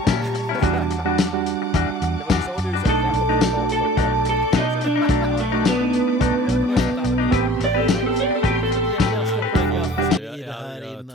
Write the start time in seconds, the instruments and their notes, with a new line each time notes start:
Already playing: clean electric guitar G3, string section A5 A#5 C#6
0.07 clean electric guitar A#2 G3 C#4 E4, fingered electric bass A#2, kick, snare, closed hi-hat, tambourine
0.22 muted clean electric guitar stroke
0.34 muted clean electric guitar stroke, closed hi-hat
0.49 clean electric guitar G3 C#4 E4
0.62 fingered electric bass E2, clean electric guitar E3 G3 D4 F#4, reed electric piano G3 D4 F#4, string section F#5 D6, kick, closed hi-hat
0.78 muted clean electric guitar stroke
0.91 muted clean electric guitar stroke, closed hi-hat
1.05 reed electric piano G3 D4 F#4, clean electric guitar G3 D4 F#4
1.18 muted clean electric guitar stroke, snare, closed hi-hat, tambourine
1.33 reed electric piano G3 D4 F#4
1.46 closed hi-hat
1.62 muted clean electric guitar stroke
1.74 fingered electric bass E2, clean electric guitar E3 G3 D4 F#4, kick, closed hi-hat
1.89 muted fingered electric bass stroke, muted clean electric guitar stroke
2.02 fingered electric bass E2, muted clean electric guitar stroke, closed hi-hat
2.30 fingered electric bass E2, clean electric guitar E3 G3 D4 F#4, kick, snare, closed hi-hat, tambourine
2.45 muted fingered electric bass stroke, muted clean electric guitar stroke
2.58 fingered electric bass F#2, muted clean electric guitar stroke, closed hi-hat
2.73 clean electric guitar G3 D4 F#4
2.85 fingered electric bass B1, clean electric guitar B2 A3 D4 D#4, reed electric piano A3 D4 D#4, string section D5 A5, kick, closed hi-hat
2.89 clean electric guitar A4
3.02 muted clean electric guitar stroke
3.13 fingered electric bass B1, muted clean electric guitar stroke, closed hi-hat
3.28 reed electric piano A3 D4 D#4, clean electric guitar D4 D#4
3.32 clean electric guitar A3
3.41 muted clean electric guitar stroke, snare, closed hi-hat, tambourine
3.56 reed electric piano A3 D4 F#4
3.69 clean electric guitar A4, closed hi-hat
3.85 muted clean electric guitar stroke
3.97 fingered electric bass B1, clean electric guitar B2 A3 D4 D#4, kick, closed hi-hat
4.13 muted clean electric guitar stroke
4.25 muted clean electric guitar stroke, closed hi-hat
4.29 clean electric guitar A4
4.53 clean electric guitar B2 A3 D4 D#4, fingered electric bass B2, kick, snare, closed hi-hat, tambourine
4.69 muted clean electric guitar stroke
4.81 clean electric guitar D4, muted clean electric guitar stroke, closed hi-hat
4.96 clean electric guitar A3 D4 D#4
5.09 fingered electric bass B1, clean electric guitar B2 A3 D4 D#4, reed electric piano A3 D4 F#4, kick, closed hi-hat
5.24 muted clean electric guitar stroke
5.37 clean electric guitar A3, muted clean electric guitar stroke, closed hi-hat
5.52 reed electric piano A3 D4 F#4, clean electric guitar A3 D4 D#4
5.65 clean electric guitar B3, muted clean electric guitar stroke, snare, closed hi-hat, tambourine
5.80 reed electric piano A3 D4 D#4
5.93 closed hi-hat
6.08 muted clean electric guitar stroke
6.20 fingered electric bass B1, clean electric guitar B2 A3 D4 D#4, kick, closed hi-hat
6.36 muted clean electric guitar stroke
6.48 fingered electric bass B1, muted clean electric guitar stroke, closed hi-hat
6.76 fingered electric bass B1, clean electric guitar B2 A3 D4 D#4, kick, snare, closed hi-hat, tambourine
6.92 muted clean electric guitar stroke
7.04 fingered electric bass B1, muted clean electric guitar stroke, closed hi-hat
7.18 clean electric guitar A3 D4 D#4
7.31 fingered electric bass A1, clean electric guitar A3 C4 G4 B4, reed electric piano B3 C4 G4, string section G5 B5 C6, kick, closed hi-hat
7.47 muted clean electric guitar stroke
7.59 fingered electric bass A1, muted clean electric guitar stroke, closed hi-hat
7.64 clean electric guitar D5
7.74 reed electric piano B3 C4 G4, clean electric guitar C4 G4 B4
7.79 clean electric guitar A4
7.87 muted clean electric guitar stroke, snare, closed hi-hat, tambourine
7.92 clean electric guitar G4
8.02 reed electric piano B3 C4 G4, clean electric guitar A4
8.16 clean electric guitar D5, closed hi-hat
8.31 muted clean electric guitar stroke
8.35 clean electric guitar A4
8.43 fingered electric bass A1, clean electric guitar A3 C4 G4 B4, kick, closed hi-hat
8.48 clean electric guitar G4
8.58 muted clean electric guitar stroke
8.63 clean electric guitar A4
8.71 muted clean electric guitar stroke, closed hi-hat
8.75 clean electric guitar A4
8.98 fingered electric bass A2, clean electric guitar A3 C4 G4 B4, kick, snare, closed hi-hat, tambourine
9.14 muted clean electric guitar stroke
9.28 muted clean electric guitar stroke, closed hi-hat
9.42 clean electric guitar C4 G4 B4
9.54 fingered electric bass E1, clean electric guitar E3 G3 D4 F#4, reed electric piano G3 D4 F#4, string section E5 F#5 D6, kick, closed hi-hat
9.71 muted clean electric guitar stroke
9.83 muted clean electric guitar stroke, closed hi-hat
9.98 reed electric piano G3 D4 G4, clean electric guitar G3 D4 F#4
10.11 muted clean electric guitar stroke, snare, closed hi-hat, tambourine